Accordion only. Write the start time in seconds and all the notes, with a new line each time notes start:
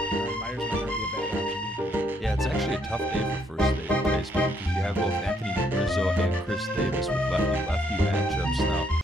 Already playing: A#5
0.28 C6
0.43 C6
0.59 A#5
0.74 D6
0.89 C6
1.19 A#5
1.35 A#5
2.25 G5
2.39 A5
2.53 F5
2.63 G5
2.73 D#5
2.82 G5
3.58 D#5 G5 C6
3.90 D#5 G5 C6
4.05 D#5 G5 C6
4.35 D#5 G5 C6
4.67 G5
4.82 F5
4.97 G5
5.27 D#5
5.42 F5
5.56 A5
5.72 D5
5.87 D#5
6.17 D#5
6.32 D5
6.47 C5
7.08 D#5
7.53 G5
7.68 F5
8.14 G5
8.29 G5
8.44 A#5
8.59 A#5
8.89 C6